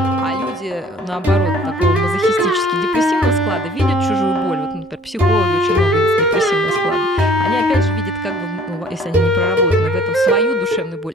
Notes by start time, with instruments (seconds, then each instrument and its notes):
Already playing: clarinet C4
0.05 oud C4
0.11 oud C4
0.18 oud C4
0.26 oud C4
0.33 oud C4
0.39 oud C4, darbuka tek
0.47 oud C4
0.71 darbuka tek
0.84 darbuka ka
0.99 darbuka tek
1.13 darbuka ka
1.24 oud D4, clarinet D4, darbuka dum
1.41 darbuka ka
1.46 clarinet D#4
1.54 clarinet D4, darbuka tek
1.64 clarinet C4
1.71 clarinet D4
1.80 clarinet F4, oud F4, darbuka dum
1.95 clarinet G4, oud G4
2.23 clarinet A4, oud A4
2.38 clarinet F4, oud F4, darbuka tek
2.81 darbuka ka
2.94 clarinet D#4, oud D#4, darbuka ka
3.22 oud D4, clarinet D4, darbuka dum
3.37 darbuka ka
3.51 darbuka tek
3.73 clarinet D4
3.79 oud C4, clarinet C4, darbuka dum
4.36 darbuka tek
4.64 darbuka ka
4.79 darbuka ka
5.19 oud F4, clarinet F4, darbuka dum
5.36 darbuka ka
5.69 oud A4
5.75 oud G4, clarinet G4, darbuka dum
5.93 clarinet A4
6.18 oud A#4, clarinet A#4
6.32 oud G4, clarinet G4, darbuka tek
6.62 darbuka ka
6.68 oud F4
6.75 oud G4, darbuka ka
6.90 clarinet F4, darbuka ka
7.18 clarinet D#4, oud D#4, darbuka dum
7.32 darbuka ka
7.46 darbuka tek
7.59 oud D#4
7.74 clarinet D4, oud D4, darbuka dum
8.30 darbuka tek
8.58 darbuka tek
8.73 darbuka ka
8.87 darbuka tek
9.00 darbuka ka
9.14 oud A#4, clarinet A#4, darbuka dum
9.29 darbuka ka
9.43 darbuka tek
9.57 oud A#4
9.70 oud A4, clarinet A4, darbuka dum
9.87 clarinet A#4
10.14 clarinet C5
10.27 oud A#4, clarinet A#4, darbuka tek
10.57 darbuka ka
10.71 oud A4, darbuka ka
10.85 darbuka ka